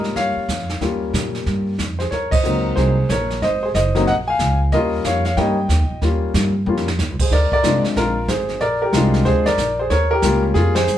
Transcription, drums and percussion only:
0.04 snare
0.16 brush sweep, kick, snare
0.49 kick, snare, hi-hat pedal
0.59 snare
0.69 snare
0.81 brush sweep, kick, snare
1.14 kick, snare, hi-hat pedal
1.35 snare
1.46 brush sweep, kick, snare
1.79 kick, snare, hi-hat pedal
2.00 snare
2.12 brush sweep, kick, snare
2.32 kick, crash
2.44 hi-hat pedal
2.77 brush sweep, kick, snare
3.09 kick, snare, hi-hat pedal
3.30 snare
3.42 brush sweep, kick, snare
3.75 kick, snare, hi-hat pedal
3.95 snare
4.07 brush sweep, kick, snare
4.39 kick, snare, hi-hat pedal
4.72 brush sweep, kick, snare
5.04 kick, snare, hi-hat pedal
5.25 snare
5.37 brush sweep, kick, snare
5.69 kick, snare, hi-hat pedal
6.02 brush sweep, kick, snare
6.34 kick, snare, hi-hat pedal
6.77 snare
6.88 snare
6.99 snare, hi-hat pedal
7.19 kick, crash
7.31 brush sweep, kick, snare
7.52 kick
7.64 kick, snare, hi-hat pedal
7.84 snare
7.96 brush sweep, kick, snare
8.28 kick, snare, hi-hat pedal
8.49 snare
8.61 brush sweep, kick, snare
8.93 kick, snare, hi-hat pedal
9.14 snare
9.25 brush sweep, kick, snare
9.46 snare
9.58 kick, snare, hi-hat pedal
9.90 brush sweep, kick, snare
10.22 kick, snare, hi-hat pedal
10.55 brush sweep, kick, snare
10.76 snare, ride
10.88 hi-hat pedal

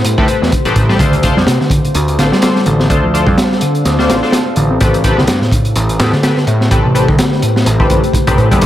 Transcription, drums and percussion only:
0.05 closed hi-hat
0.18 kick
0.28 closed hi-hat
0.43 snare
0.52 kick, closed hi-hat
0.65 closed hi-hat
0.76 kick, closed hi-hat
0.89 snare
0.99 kick, closed hi-hat
1.13 closed hi-hat
1.23 kick, closed hi-hat
1.37 snare
1.47 snare, closed hi-hat
1.61 snare
1.70 kick, closed hi-hat
1.85 closed hi-hat
1.95 closed hi-hat
2.08 closed hi-hat
2.19 snare, closed hi-hat
2.32 snare
2.42 snare, closed hi-hat
2.56 snare
2.66 closed hi-hat
2.80 snare
2.90 kick, closed hi-hat
3.15 closed hi-hat
3.27 kick
3.38 snare, closed hi-hat
3.52 snare
3.61 closed hi-hat
3.75 closed hi-hat
3.85 snare, closed hi-hat
3.99 snare
4.10 snare, closed hi-hat
4.23 snare
4.32 snare, closed hi-hat
4.56 closed hi-hat
4.80 kick, closed hi-hat
4.94 closed hi-hat
5.04 kick, closed hi-hat
5.18 snare
5.27 snare, closed hi-hat
5.42 snare
5.52 kick, closed hi-hat
5.65 closed hi-hat
5.76 closed hi-hat
5.89 closed hi-hat
6.00 snare, closed hi-hat
6.12 snare
6.23 snare, closed hi-hat
6.37 snare
6.47 closed hi-hat
6.61 snare
6.71 kick, closed hi-hat
6.95 closed hi-hat
7.08 kick
7.19 snare, closed hi-hat
7.32 snare
7.42 closed hi-hat
7.56 snare
7.66 closed hi-hat
7.80 kick
7.90 kick, closed hi-hat
8.04 closed hi-hat
8.13 kick, closed hi-hat
8.27 kick, closed hi-hat
8.38 closed hi-hat
8.51 kick, closed hi-hat
8.62 kick, closed hi-hat

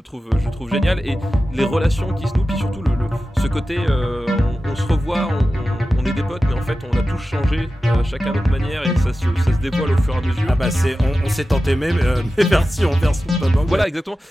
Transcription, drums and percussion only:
0.32 kick
0.83 kick
1.34 kick
1.84 kick
2.35 kick
2.86 kick
3.37 kick
3.88 kick
4.39 kick
4.90 kick
5.40 kick
5.91 kick
6.42 kick
6.93 kick
7.44 kick
7.95 kick
8.45 kick
8.96 kick
9.47 kick
9.98 kick
10.49 kick
11.00 kick
11.51 kick
12.01 kick
12.52 kick
13.03 kick
13.54 kick

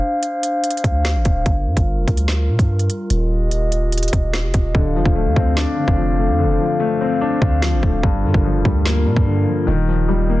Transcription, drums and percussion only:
0.23 closed hi-hat
0.43 closed hi-hat
0.64 closed hi-hat
0.71 closed hi-hat
0.77 closed hi-hat
0.84 kick, closed hi-hat
1.05 snare
1.25 kick, closed hi-hat
1.46 kick, closed hi-hat
1.77 kick, closed hi-hat
2.08 kick, closed hi-hat
2.17 closed hi-hat
2.28 snare
2.59 kick, closed hi-hat
2.79 closed hi-hat
2.90 closed hi-hat
3.10 closed hi-hat
3.51 closed hi-hat
3.72 closed hi-hat
3.92 closed hi-hat
3.98 closed hi-hat
4.03 closed hi-hat
4.08 closed hi-hat
4.13 kick, closed hi-hat
4.34 snare
4.54 kick, closed hi-hat
4.75 kick
5.05 kick
5.36 kick
5.57 snare
5.88 kick
7.42 kick
7.62 snare
7.83 kick
8.03 kick
8.34 kick
8.65 kick
8.86 snare
9.16 kick

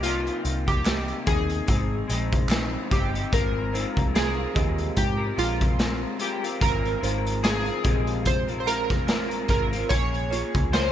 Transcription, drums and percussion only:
0.03 closed hi-hat
0.27 closed hi-hat
0.45 closed hi-hat
0.68 kick, closed hi-hat
0.85 snare, clap, closed hi-hat
1.08 closed hi-hat
1.27 kick, closed hi-hat
1.50 closed hi-hat
1.68 kick, closed hi-hat
2.10 closed hi-hat
2.32 kick, closed hi-hat
2.49 snare, clap, closed hi-hat
2.91 kick, closed hi-hat
3.15 closed hi-hat
3.33 kick, closed hi-hat
3.75 closed hi-hat
3.97 kick, closed hi-hat
4.15 snare, closed hi-hat
4.56 kick, closed hi-hat
4.78 closed hi-hat
4.97 kick, closed hi-hat
5.39 closed hi-hat
5.61 kick, closed hi-hat
5.79 snare, closed hi-hat
6.19 closed hi-hat
6.44 closed hi-hat
6.61 kick, closed hi-hat
6.85 closed hi-hat
7.03 closed hi-hat
7.26 closed hi-hat
7.44 snare, closed hi-hat
7.66 closed hi-hat
7.84 kick, closed hi-hat
8.07 closed hi-hat
8.25 kick, closed hi-hat
8.48 closed hi-hat
8.67 closed hi-hat
8.90 kick, snare, closed hi-hat
9.08 snare, closed hi-hat
9.31 closed hi-hat
9.48 kick, closed hi-hat
9.73 closed hi-hat
9.90 kick, closed hi-hat
10.14 closed hi-hat
10.33 closed hi-hat
10.55 kick, closed hi-hat
10.73 snare, closed hi-hat

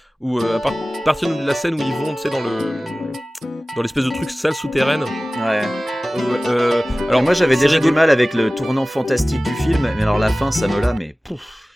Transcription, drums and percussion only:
0.39 maracas
0.67 low agogo, maracas
0.94 low agogo, maracas
1.22 maracas
1.49 low agogo, maracas
1.77 maracas
1.91 low agogo
2.05 maracas
2.31 low agogo, maracas
2.60 maracas
2.86 low agogo, maracas
3.14 low agogo, maracas
3.41 maracas
3.68 low agogo, maracas
3.96 maracas
4.10 low agogo
4.23 maracas
4.51 low agogo, maracas
4.78 maracas
5.05 low agogo, maracas
5.32 low agogo, maracas
5.60 maracas
5.87 low agogo, maracas
6.15 maracas
6.31 low agogo
6.42 maracas
6.71 low agogo, maracas
6.98 maracas
7.26 low agogo, maracas
7.53 low agogo, maracas
7.81 maracas
9.18 kick, muted conga, maracas
9.45 snare, muted conga, low agogo, maracas
9.73 kick, snare, high conga, low agogo, maracas
10.01 muted conga, maracas
10.28 kick, snare, muted conga, low agogo, maracas
10.56 high conga, maracas
10.69 snare, low agogo
10.83 kick, maracas

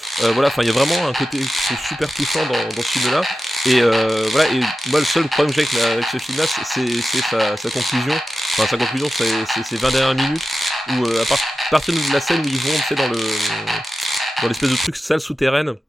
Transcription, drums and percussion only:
0.28 short guiro
0.45 short guiro
0.63 long guiro
0.97 short guiro
1.14 short guiro
1.32 long guiro
1.67 short guiro
1.84 short guiro
2.02 long guiro
2.37 short guiro
2.53 short guiro
2.71 long guiro
3.06 short guiro
3.22 short guiro
3.39 long guiro
3.74 short guiro
3.92 short guiro
4.09 long guiro
4.44 short guiro
4.61 short guiro
4.79 long guiro
5.14 short guiro
5.32 short guiro
5.49 long guiro
5.84 short guiro
6.02 short guiro
6.19 long guiro
6.53 short guiro
6.70 short guiro
6.87 long guiro
7.22 short guiro
7.40 short guiro
7.57 long guiro
7.92 short guiro
8.10 short guiro
8.27 long guiro
8.62 short guiro
8.80 short guiro
8.97 long guiro
9.31 short guiro
9.49 short guiro
9.66 long guiro
10.01 short guiro
10.18 short guiro
10.36 long guiro
10.71 short guiro
10.88 short guiro
11.05 long guiro
11.40 short guiro
11.58 short guiro
11.75 long guiro
12.10 short guiro
12.27 short guiro
12.44 long guiro
12.79 short guiro
12.97 short guiro
13.14 long guiro
13.49 short guiro
13.67 short guiro
13.85 long guiro
14.20 short guiro
14.37 short guiro
14.54 long guiro

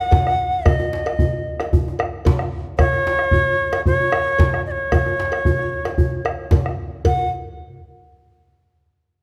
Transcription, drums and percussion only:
0.11 bombo rim, bombo low, cowbell, djembe slap, djembe bass
0.26 bombo rim, djembe slap
0.66 bombo rim, bombo low, cowbell, djembe bass
0.80 bombo rim, djembe tone
0.93 djembe slap
1.06 bombo rim, cowbell
1.19 bombo low, djembe bass
1.60 bombo rim, cowbell, djembe slap
1.73 bombo low, djembe bass
1.88 djembe tone
1.99 bombo rim, cowbell
2.25 bombo rim, bombo low, cowbell, djembe slap, djembe bass
2.39 bombo rim, djembe slap
2.79 bombo rim, bombo low, cowbell, djembe bass
2.93 bombo rim, djembe tone
3.07 djembe slap
3.19 bombo rim
3.31 bombo low, djembe bass
3.73 bombo rim, cowbell, djembe slap
3.86 bombo low, djembe bass
4.00 djembe tone
4.12 bombo rim, cowbell
4.39 bombo rim, bombo low, cowbell, djembe slap, djembe bass
4.54 bombo rim, djembe slap
4.92 bombo rim, bombo low, cowbell, djembe bass
5.06 djembe tone
5.20 djembe slap
5.32 bombo rim, cowbell
5.45 bombo low, djembe bass
5.59 bombo rim
5.72 djembe slap
5.85 bombo rim, cowbell, djembe slap
5.98 bombo low, djembe bass
6.25 bombo rim, cowbell
6.39 djembe slap
6.51 bombo low, cowbell, djembe slap, djembe bass
6.66 bombo rim
7.05 bombo low, cowbell, djembe bass

